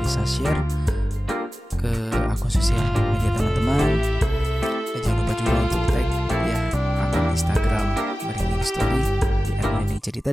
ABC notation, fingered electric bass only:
X:1
M:4/4
L:1/16
Q:"Swing 16ths" 1/4=72
K:F
V:1 name="Fingered electric bass" clef=bass
C,,2 D,,2 G,,,2 z2 F,,, z A,,, G,,, G,,,2 G,,,2 | F,,,2 A,,,2 C,,2 z2 A,,, z C,, B,,, C,,2 B,,,2 | C,,2 E,,2 G,,,2 z2 E,,, z A,,, G,,, G,,,2 G,,,2 |]